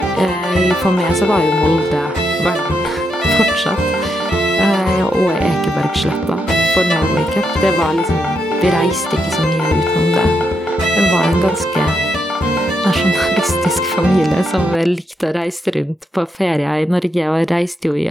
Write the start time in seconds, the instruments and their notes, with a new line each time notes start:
0.01 steel-string acoustic guitar C3 G3 C4 E4 G4, fiddle G4, mandolin G4, tin whistle G5, bodhran
0.16 steel-string acoustic guitar C4 E4 G4, mandolin A#4, fiddle A#4, tin whistle A#5
0.27 steel-string acoustic guitar G3 C4 E4 G4, fiddle C5, mandolin C5, tin whistle C6 D6, bodhran
0.42 fiddle D5, mandolin D5, tin whistle D6, bodhran
0.52 steel-string acoustic guitar C3 G3 C4 E4, fiddle E5, mandolin E5, tin whistle E6, bodhran
0.57 steel-string acoustic guitar G4
0.70 steel-string acoustic guitar C4 E4 G4, fiddle D5, mandolin D5, bodhran
0.81 fiddle C5, mandolin C5, tin whistle C6, bodhran
0.96 steel-string acoustic guitar E4 G4, fiddle C5, mandolin C5, tin whistle C6, bodhran
1.01 steel-string acoustic guitar C4, bodhran
1.08 steel-string acoustic guitar F3 C4 F4 A4, fiddle A4, mandolin A4, tin whistle A5, bodhran
1.25 steel-string acoustic guitar C4 F4 A4, bodhran
1.36 steel-string acoustic guitar F3 C4 A4, bodhran
1.52 bodhran
1.58 bodhran
1.63 steel-string acoustic guitar F3 C4 F4 A4, bodhran
1.78 steel-string acoustic guitar C4 F4 A4, bodhran
1.90 bodhran
2.06 steel-string acoustic guitar C4 F4 A4, bodhran
2.11 fiddle E5, bodhran
2.16 steel-string acoustic guitar F3 C4 F4 A4, mandolin E5, tin whistle E6, bodhran
2.33 steel-string acoustic guitar C4 F4 A4
2.43 steel-string acoustic guitar F3 C4 F4 A4, tin whistle E6, bodhran
2.55 fiddle D5, mandolin D5
2.59 tin whistle D6, bodhran
2.65 fiddle C5, bodhran
2.70 steel-string acoustic guitar F3 C4 F4 A4, mandolin C5, tin whistle C6, bodhran
2.84 steel-string acoustic guitar C4 F4 A4, fiddle A#4, mandolin A#4, tin whistle A#5, bodhran
2.96 fiddle C5, mandolin C5, tin whistle C6, bodhran
3.10 steel-string acoustic guitar F4 A4, fiddle D5, mandolin D5, bodhran
3.14 steel-string acoustic guitar C4, tin whistle D6
3.20 steel-string acoustic guitar G2, fiddle E5, bodhran
3.24 steel-string acoustic guitar D3 G3 A#3 D4 A#4, mandolin E5, tin whistle E6, bodhran
3.39 steel-string acoustic guitar G3 A#3 D4 A#4
3.48 steel-string acoustic guitar G3, fiddle D5, mandolin D5, tin whistle D6, bodhran
3.53 steel-string acoustic guitar D4 A#4
3.67 tin whistle D6
3.72 fiddle C5, bodhran
3.77 steel-string acoustic guitar G2 D3 G3 A#3 D4 A#4, mandolin C5, tin whistle C6, bodhran
3.89 mandolin C5
3.93 steel-string acoustic guitar G3 A#3 D4 A#4, bodhran
3.98 mandolin C5
4.02 fiddle D5, mandolin D5, tin whistle D6, bodhran
4.20 steel-string acoustic guitar G3 A#3 D4 A#4, bodhran
4.26 fiddle E5, bodhran
4.31 steel-string acoustic guitar F3 C4 F4 A4, mandolin E5, tin whistle E6, bodhran
4.58 steel-string acoustic guitar F3 C4 F4 A4, bodhran
4.73 fiddle D5, mandolin D5, bodhran
4.82 fiddle C5, tin whistle C6, bodhran
4.86 steel-string acoustic guitar F3 C4 F4 A4, mandolin C5, bodhran
4.99 steel-string acoustic guitar F4 A4, fiddle A#4, mandolin A#4, tin whistle A#5
5.03 steel-string acoustic guitar C4
5.11 fiddle C5, mandolin C5, tin whistle C6, bodhran
5.27 steel-string acoustic guitar C4 F4 A4, fiddle A4, mandolin A4, tin whistle A5, bodhran
5.35 fiddle G4, tin whistle G5, bodhran
5.40 steel-string acoustic guitar G2 D3 G3 A#3 D4 G4, mandolin G4, bodhran
5.67 steel-string acoustic guitar G3 A#3 D4 G4, bodhran
5.83 bodhran
5.89 bodhran
5.94 steel-string acoustic guitar G2 D3 G3 A#3 D4 G4, bodhran
6.10 steel-string acoustic guitar G3 A#3 D4 G4, bodhran
6.23 bodhran
6.37 steel-string acoustic guitar G3 A#3 D4 G4, bodhran
6.47 steel-string acoustic guitar A2 E3 A3 C4 E4 A4, fiddle E5, tin whistle E6, bodhran
6.63 steel-string acoustic guitar A3 C4 E4 A4
6.74 steel-string acoustic guitar A3 C4 E4 A4, bodhran
6.89 fiddle D5, tin whistle D6
6.96 bodhran
7.01 steel-string acoustic guitar A2 E3 A3 C4 E4 A4, fiddle C5, tin whistle C6, bodhran
7.16 steel-string acoustic guitar A3 C4 E4 A4, fiddle A#4, tin whistle A#5, bodhran
7.28 fiddle C5, tin whistle C6, bodhran
7.43 steel-string acoustic guitar A3 C4 E4 A4, fiddle D5, tin whistle D6, bodhran
7.50 bodhran
7.55 steel-string acoustic guitar A#2 D3 G3 A#3 D4 G4, fiddle C5, tin whistle C6, bodhran
7.72 steel-string acoustic guitar G3 A#3 D4 G4
7.82 steel-string acoustic guitar G3 A#3 D4 G4, fiddle A#4, tin whistle A#5, bodhran
7.97 fiddle A4, tin whistle A5, bodhran
8.04 bodhran
8.08 steel-string acoustic guitar A#2 D3 G3 A#3 D4 G4, fiddle G4, tin whistle G5, bodhran
8.24 steel-string acoustic guitar G3 A#3 D4 G4, tin whistle G5, bodhran
8.35 fiddle A4, tin whistle A5, bodhran
8.51 steel-string acoustic guitar G3 A#3 D4 G4, bodhran
8.58 bodhran
8.62 steel-string acoustic guitar C3 G3 C4 E4 G4, fiddle G4, tin whistle G5, bodhran
8.78 fiddle A#4, tin whistle A#5
8.89 steel-string acoustic guitar G3 C4 E4 G4, fiddle C5, tin whistle C6, bodhran
9.04 fiddle D5, tin whistle D6, bodhran
9.12 tin whistle E6, bodhran
9.16 steel-string acoustic guitar C3 G3 C4 E4 G4, fiddle E5, bodhran
9.31 steel-string acoustic guitar C4 E4 G4, fiddle D5, tin whistle D6, bodhran
9.43 fiddle C5, tin whistle C6, bodhran
9.59 steel-string acoustic guitar C4 E4 G4, fiddle C5, tin whistle C6, bodhran
9.65 bodhran
9.71 steel-string acoustic guitar F3 C4 F4 A4, fiddle A4, tin whistle A5, bodhran
9.87 bodhran
9.97 steel-string acoustic guitar F3 C4 F4 A4, bodhran
10.14 bodhran
10.19 bodhran
10.25 steel-string acoustic guitar F3 C4 F4 A4, bodhran
10.40 steel-string acoustic guitar C4 F4 A4, bodhran
10.51 bodhran
10.67 steel-string acoustic guitar C4 F4 A4, bodhran
10.72 bodhran
10.78 steel-string acoustic guitar F3 C4 F4 A4, mandolin E5, fiddle E5, tin whistle E6, bodhran
11.06 steel-string acoustic guitar F3 C4 F4 A4, bodhran
11.21 mandolin D5, fiddle D5, tin whistle D6, bodhran
11.28 bodhran
11.32 steel-string acoustic guitar F3 C4 F4 A4, fiddle C5, mandolin C5, tin whistle C6, bodhran
11.48 steel-string acoustic guitar C4 F4 A4, mandolin A#4, fiddle A#4, tin whistle A#5, bodhran
11.60 mandolin C5, fiddle C5, tin whistle C6, bodhran
11.75 steel-string acoustic guitar C4 F4 A4, mandolin D5, fiddle D5, bodhran
11.81 bodhran
11.87 steel-string acoustic guitar G2 D3 G3 A#3 D4 A#4, fiddle E5, mandolin E5, tin whistle E6, bodhran
12.02 steel-string acoustic guitar G3 A#3 D4 A#4
12.14 steel-string acoustic guitar G3 A#3 D4 A#4, mandolin D5, fiddle D5, tin whistle D6, bodhran
12.30 bodhran
12.35 bodhran
12.41 steel-string acoustic guitar G2 D3 G3 A#3 D4 A#4, fiddle C5, mandolin C5, tin whistle C6, bodhran
12.57 steel-string acoustic guitar G3 A#3 D4 A#4, bodhran
12.68 mandolin D5, fiddle D5, tin whistle D6, bodhran
12.85 steel-string acoustic guitar G3 A#3 D4 A#4, bodhran
12.90 bodhran
12.94 steel-string acoustic guitar F3 C4 F4 A4, mandolin E5, fiddle E5, tin whistle E6, bodhran
13.12 steel-string acoustic guitar C4 A4
13.21 steel-string acoustic guitar F3 C4 F4 A4, bodhran
13.37 fiddle D5, mandolin D5, bodhran
13.43 bodhran
13.49 steel-string acoustic guitar F3 C4 F4 A4, mandolin C5, fiddle C5, tin whistle C6, bodhran
13.65 steel-string acoustic guitar C4 F4 A4, fiddle A#4, mandolin A#4, tin whistle A#5, bodhran
13.76 mandolin C5, fiddle C5, tin whistle C6, bodhran
13.92 steel-string acoustic guitar C4 F4 A4, bodhran
13.98 bodhran
14.03 steel-string acoustic guitar G2 D3 G3 A#3 D4 G4, mandolin G4, fiddle G4, tin whistle G5, bodhran
14.19 steel-string acoustic guitar G3 A#3 D4 G4
14.30 steel-string acoustic guitar G3 A#3 D4 G4, bodhran
14.46 bodhran
14.51 bodhran
14.58 steel-string acoustic guitar G2 D3 G3 A#3 D4 G4, bodhran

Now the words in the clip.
Eh, for meg så var jo Molde verden fortsatt. Eh, og Ekebergsletta for Norway Cup. Det var liksom vi reiste ikke så mye utenom det. Det var en ganske nasjonalistisk familie som likte å reise rundt på ferie i Norge, og reiste jo i